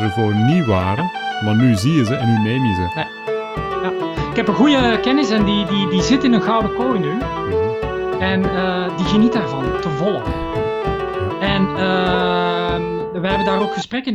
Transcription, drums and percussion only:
3.57 frame drum medium
3.88 frame drum soft
4.17 frame drum medium
4.48 frame drum medium
4.79 frame drum medium
5.10 frame drum soft
5.41 frame drum medium
5.71 frame drum medium
6.01 frame drum medium
6.31 frame drum soft
6.61 frame drum medium
6.91 frame drum medium
7.21 frame drum medium
7.83 frame drum medium
8.13 frame drum medium
8.44 frame drum medium
8.75 frame drum soft
9.05 frame drum medium
9.35 frame drum medium
9.66 frame drum medium
9.96 frame drum soft
10.27 frame drum medium
10.58 frame drum medium
10.87 frame drum medium
11.47 frame drum medium
11.77 frame drum medium
12.07 frame drum medium
12.69 frame drum medium
13.00 frame drum medium
13.30 frame drum medium

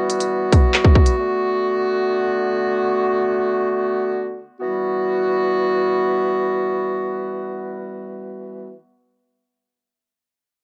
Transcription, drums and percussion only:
0.10 closed hi-hat medium
0.20 closed hi-hat medium
0.52 kick medium
0.52 closed hi-hat medium
0.74 clap loud
0.84 kick medium
0.95 kick medium
1.06 closed hi-hat medium

